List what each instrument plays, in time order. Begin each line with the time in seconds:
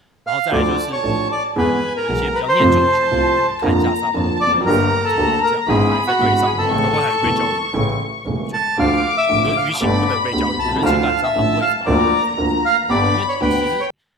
0.27 bandoneon F5
0.51 upright piano D2 D3 F3 A3 D4 A4, double bass D2, bandoneon D5, violin section A5
0.93 bandoneon C#5
1.03 upright piano A1 A2 F3 A3 D4 A4, double bass A1
1.32 bandoneon D5
1.56 upright piano E2 E3 G#3 B3 G#4, double bass E2, bandoneon B4, violin section G#5
1.97 bandoneon A#4
2.08 upright piano B1 B2 E3 G#3 B3 G#4, double bass B1, violin section A#5
2.35 bandoneon B4
2.48 bandoneon C5
2.59 upright piano F2 C3 F3 A3 F4, double bass F2, violin section A5
3.11 upright piano C2 C3 F3 A3 F4, double bass C2
3.62 upright piano F2 D3 F3 A#3 F4, double bass F2, violin section A#5
4.14 upright piano F2 D3 F3 A#3 F4, double bass F2, violin section A5
4.40 double bass F1, bandoneon D5
4.46 upright piano E2
4.54 upright piano F2
4.60 upright piano F#2
4.65 double bass G1, upright piano G1 G2 D3 G3 A#3 G4, bandoneon A#4, violin section A#5
5.05 bandoneon A4
5.17 double bass D2, upright piano D2 D3 G3 A#3 G4
5.43 bandoneon A#4
5.67 double bass G#1, upright piano G#1 G#2 D3 G#3 B3 E4, bandoneon G#4, violin section B5
6.07 bandoneon F#4
6.19 upright piano G#1 G#2 D3 G#3 B3 E4, double bass G#1
6.45 double bass G1, bandoneon G#4
6.52 upright piano F#1
6.58 upright piano G1, bandoneon A4
6.65 upright piano G#1
6.70 double bass A1, upright piano A1 A2 C#3 E3 A3 E4, violin section C#6
7.22 upright piano E1 E2 C#3 E3 A3 E4, double bass E1
7.73 upright piano A1 A2 C#3 E3 A3 E4, double bass A1
8.26 upright piano E1 E2 C#3 E3 A3 E4, double bass E1
8.53 bandoneon A5
8.77 upright piano D2 D3 F3 A3 F4, double bass D2, bandoneon F5, violin section D6
9.17 bandoneon E5
9.29 upright piano A1 A2 D3 F3 A3 F4, double bass A1
9.57 bandoneon F5
9.81 upright piano G1 G2 D3 A3 B3 G4, double bass G1, bandoneon D5, violin section B5
10.32 upright piano D2 D3 A3 B3 G4, double bass D2
10.58 double bass C2, bandoneon A5
10.65 upright piano B1
10.71 upright piano C2
10.76 upright piano C#2
10.82 upright piano D2 D3 F3 A3 E4, double bass D2, bandoneon F5, violin section A5
11.23 bandoneon E5
11.35 double bass A1, upright piano A1 A2 D3 F3 A3 E4, violin section A5
11.61 bandoneon F5
11.86 upright piano D2 D3 F3 A#3 F4, double bass D2, bandoneon D5, violin section A#5
12.37 upright piano D2 D3 F3 A#3 F4, double bass D2
12.65 bandoneon F5
12.89 double bass G1, upright piano G1 G2 D3 G3 B3 G4, bandoneon D5, violin section B5
13.28 bandoneon C#5
13.40 upright piano D2 D3 G3 B3 G4, double bass D2, bandoneon B4, violin section G5
13.81 bandoneon C#5